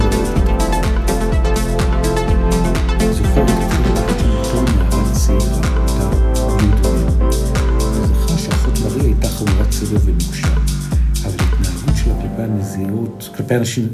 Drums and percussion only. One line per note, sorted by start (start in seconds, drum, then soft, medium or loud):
0.01 cross-stick medium
0.12 open hi-hat medium
0.12 shaker medium
0.25 shaker medium
0.36 kick loud
0.36 shaker soft
0.60 open hi-hat medium
0.60 shaker medium
0.73 shaker medium
0.84 kick loud
0.84 clap loud
0.84 shaker soft
0.96 cross-stick medium
1.08 open hi-hat medium
1.08 shaker loud
1.20 shaker medium
1.32 kick loud
1.32 shaker soft
1.56 open hi-hat loud
1.56 shaker medium
1.68 shaker soft
1.80 kick loud
1.80 clap loud
1.80 shaker soft
1.93 cross-stick medium
2.04 open hi-hat medium
2.04 shaker medium
2.16 shaker soft
2.28 kick loud
2.28 shaker soft
2.51 open hi-hat loud
2.51 shaker medium
2.64 shaker medium
2.75 kick loud
2.75 clap loud
2.75 shaker soft
2.89 cross-stick medium
3.00 open hi-hat medium
3.00 shaker loud
3.12 kick medium
3.12 shaker medium
3.24 kick loud
3.24 shaker soft
3.48 snare medium
3.48 open hi-hat loud
3.48 shaker medium
3.61 shaker medium
3.71 kick loud
3.71 snare medium
3.71 clap loud
3.71 shaker soft
3.85 snare medium
3.96 open hi-hat medium
3.96 shaker medium
4.09 snare medium
4.09 shaker medium
4.20 kick loud
4.20 crash medium
4.20 shaker soft
4.44 open hi-hat loud
4.44 shaker medium
4.56 shaker medium
4.68 kick loud
4.68 clap loud
4.68 shaker soft
4.81 cross-stick medium
4.91 open hi-hat medium
4.91 shaker loud
5.05 shaker medium
5.16 kick loud
5.16 shaker soft
5.40 open hi-hat loud
5.40 shaker medium
5.53 shaker medium
5.64 kick loud
5.64 clap loud
5.64 shaker soft
5.77 cross-stick medium
5.88 open hi-hat medium
5.88 shaker medium
6.00 shaker soft
6.12 kick loud
6.12 shaker soft
6.35 open hi-hat loud
6.35 shaker loud
6.49 shaker medium
6.60 kick loud
6.60 clap loud
6.60 shaker soft
6.73 cross-stick medium
6.83 open hi-hat medium
6.83 shaker medium
6.96 shaker medium
7.08 kick loud
7.08 shaker soft
7.32 open hi-hat loud
7.32 shaker loud
7.45 shaker medium
7.56 kick loud
7.56 clap loud
7.56 shaker soft
7.69 cross-stick medium
7.80 open hi-hat medium
7.80 shaker medium
7.93 shaker medium
8.03 kick loud
8.03 shaker soft
8.27 open hi-hat loud
8.27 shaker medium
8.40 shaker medium
8.52 kick loud
8.52 clap loud
8.52 shaker soft
8.65 cross-stick medium
8.75 open hi-hat medium
8.75 shaker loud
8.88 shaker medium
8.99 kick loud
8.99 shaker soft
9.24 open hi-hat loud
9.24 shaker medium
9.37 shaker medium
9.48 kick loud
9.48 clap loud
9.48 shaker soft
9.61 cross-stick medium
9.72 open hi-hat medium
9.72 shaker medium
9.85 shaker medium
9.96 kick loud
9.96 shaker soft
10.20 open hi-hat loud
10.20 shaker medium
10.32 shaker medium
10.44 kick loud
10.44 clap loud
10.44 shaker soft
10.57 cross-stick medium
10.67 open hi-hat medium
10.67 shaker loud
10.81 shaker medium
10.91 kick loud
10.91 shaker soft
11.15 open hi-hat loud
11.15 shaker medium
11.28 shaker soft
11.40 kick loud
11.40 clap loud
11.40 shaker soft
11.53 cross-stick medium
11.64 open hi-hat medium
11.64 shaker medium
11.76 shaker medium
11.88 kick loud
11.88 floor tom loud
11.88 open hi-hat medium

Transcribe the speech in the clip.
וראיתי את הכל. היא זוכרת, היא התחילה לעבוד שם בתור נערה צעירה, אותה י"מ, וזכה שאחות מריה הייתה חמורת סבר ונוקשה. אבל ההתנהגות שלה כלפי הנזירות, כלפי הנשים